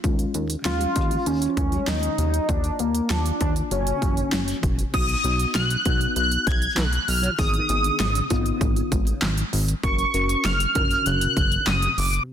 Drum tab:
CC |----------------|----------------|x---------------|----------------|
HH |xxxxxxxxxxxxxxxx|xxxxxxxxxxxxxxxx|xxxxxxxxxxxxxxox|xxxxxxxxxxxxxxox|
CP |----------------|----------------|------------x---|------------x---|
SD |----o-------o---|----o-------o---|----o-------o---|----o-------o---|
BD |o-----o---o-----|o-----o---o---o-|o-----o---o-----|o-----o-o-o-----|

CC |----------------|
HH |xxxxxxxxxxxxxxox|
CP |------------x---|
SD |----o-------o---|
BD |o-----o---o-----|